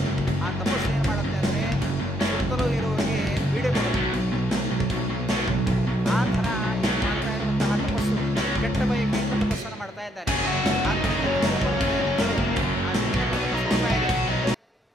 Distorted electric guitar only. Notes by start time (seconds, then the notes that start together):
0.06 F#2 C#3
0.27 F#2 C#3
0.45 F#2 C#3
0.66 F#2 C#3 F#3
0.84 F#2 C#3
1.05 F#2 C#3
1.24 F#2 C#3
1.43 F#2 C#3
1.63 F#2 C#3
1.81 F#2 C#3
2.00 F#2 C#3
2.19 F#2 C#3 F#3
2.39 F#2 C#3
2.58 F#2 C#3
2.78 F#2 C#3
2.97 F#2 C#3
3.18 F#2 C#3
3.37 F#2 C#3
3.56 F#2 C#3
3.73 F#2 C#3 F#3
3.94 B2 F#3 B3
4.14 B2 F#3
4.32 B2 F#3
4.51 B2 F#3
4.71 B2 F#3
4.91 B2 F#3
5.10 B2 F#3
5.30 B2 F#3 B3
5.48 B2 F#3
5.66 B2 F#3
5.87 B2 F#3
6.08 B2 F#3
6.26 B2 F#3
6.46 B2 F#3
6.63 B2 F#3
6.84 B2 F#3 B3
7.02 C#3 G#3 C#4
7.23 C#3 G#3
7.40 C#3 G#3
7.60 C#3 G#3
7.79 C#3 G#3
7.97 C#3 G#3
8.17 C#3 G#3
8.36 C#3 G#3 C#4
8.57 C#3 G#3
8.75 C#3 G#3
8.95 C#3 G#3
9.13 C#3 G#3
9.32 C#3 G#3
10.27 F#2 C#3 F#3
11.02 F#2 C#3
11.07 F#3
11.79 F#2 C#3 F#3
12.54 F#2 C#3 F#3
13.13 B2 F#3
13.18 B3
13.88 F#3 B3
13.93 B2